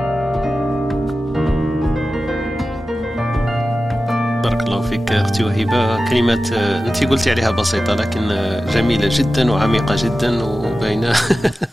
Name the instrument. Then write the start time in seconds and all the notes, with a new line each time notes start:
harp
Already playing: C2 A#3 C4 A#4 C5 D5 F5
0.43 A#3 D4 D#5
1.34 D#2 A#4
1.81 G#4
1.96 C5
2.13 A#4
2.27 C4 F4 C5
2.88 A#4
3.03 C5
3.17 A#2 D5
3.47 F5
4.07 A#3 A4 D5
5.08 G2 G5
5.68 A5
5.97 A#3 A4 A#5
6.56 G5
6.87 F2 D#5
7.47 D5
7.77 A#3 F4 C5
8.36 D#5
8.67 D2 A3 F4 C5
9.61 C2 A#3 F4 D5
10.63 A#1 A#4